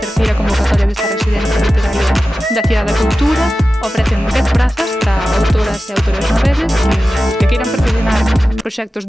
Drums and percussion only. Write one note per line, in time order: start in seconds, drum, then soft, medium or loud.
0.02 open hi-hat loud
0.16 kick medium
0.16 closed hi-hat medium
0.26 kick loud
0.26 clap loud
0.26 closed hi-hat medium
0.50 open hi-hat loud
0.64 closed hi-hat medium
0.74 kick loud
0.74 closed hi-hat medium
0.97 clap medium
0.97 open hi-hat loud
1.12 closed hi-hat medium
1.21 kick loud
1.21 clap loud
1.21 closed hi-hat medium
1.45 open hi-hat loud
1.59 closed hi-hat medium
1.69 kick loud
1.69 closed hi-hat medium
1.83 open hi-hat medium
1.93 open hi-hat loud
2.07 closed hi-hat medium
2.17 kick loud
2.17 clap loud
2.17 closed hi-hat medium
2.40 open hi-hat loud
2.55 closed hi-hat medium
2.64 kick loud
2.64 closed hi-hat medium
2.88 open hi-hat loud
3.02 closed hi-hat medium
3.12 kick loud
3.12 clap loud
3.12 closed hi-hat medium
3.26 open hi-hat medium
3.36 open hi-hat loud
3.50 closed hi-hat medium
3.59 kick loud
3.59 closed hi-hat medium
3.74 closed hi-hat soft
3.83 open hi-hat loud
3.97 kick medium
3.97 closed hi-hat medium
4.07 kick loud
4.07 clap loud
4.07 closed hi-hat medium
4.31 open hi-hat loud
4.45 closed hi-hat medium
4.55 kick loud
4.55 closed hi-hat medium
4.69 closed hi-hat soft
4.79 clap medium
4.79 open hi-hat loud
4.93 closed hi-hat medium
5.02 kick loud
5.02 clap loud
5.02 closed hi-hat medium
5.26 open hi-hat loud
5.40 closed hi-hat soft
5.50 kick loud
5.50 closed hi-hat medium
5.64 open hi-hat medium
5.74 open hi-hat loud
5.88 closed hi-hat medium
5.98 kick loud
5.98 clap loud
5.98 closed hi-hat medium
6.21 open hi-hat loud
6.36 closed hi-hat medium
6.45 kick loud
6.45 closed hi-hat medium
6.69 open hi-hat loud
6.83 closed hi-hat medium
6.93 kick loud
6.93 clap loud
6.93 closed hi-hat medium
7.07 open hi-hat medium
7.17 open hi-hat loud
7.31 closed hi-hat soft
7.40 kick loud
7.40 closed hi-hat medium
7.55 closed hi-hat soft
7.64 open hi-hat loud
7.78 kick medium
7.78 closed hi-hat soft
7.88 kick loud
7.88 clap loud
7.88 closed hi-hat medium
8.12 open hi-hat loud
8.26 closed hi-hat medium
8.36 kick loud
8.36 closed hi-hat medium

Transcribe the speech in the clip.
terceira convocatoria desta residencia literaria da Cidade da Cultura. Ofrecen 10 prazas para autoras e autores noveles que pois que queiran perfeccionar proxectos